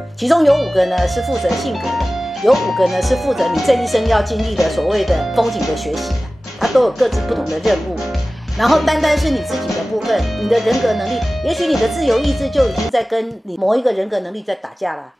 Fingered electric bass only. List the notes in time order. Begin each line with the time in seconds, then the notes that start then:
Already playing: G#1
0.46 A#1
0.80 muted fingered electric bass stroke
0.98 D#2
1.49 F2
2.00 G2
2.51 A#2
3.03 F#2
3.54 F2
4.06 D#2
4.57 C#2
5.08 A#1
5.58 C2
6.10 G#1
6.61 G1
7.12 F1
7.63 C2
8.14 A#1
8.64 D2
9.16 F2
9.68 G2
10.19 A2
10.70 F2
11.22 D#2
11.55 muted fingered electric bass stroke
11.72 C#2
12.24 F2
12.75 D#2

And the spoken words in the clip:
其中有五个呢是负责性格的，有五个呢是负责你这一生要经历的所谓的风景的学习啦，它都有各自不同的任务。然后单单是你自己的部分，你的人格能力，也许你的自由意志就已经在跟你某一个人格能力在打架了。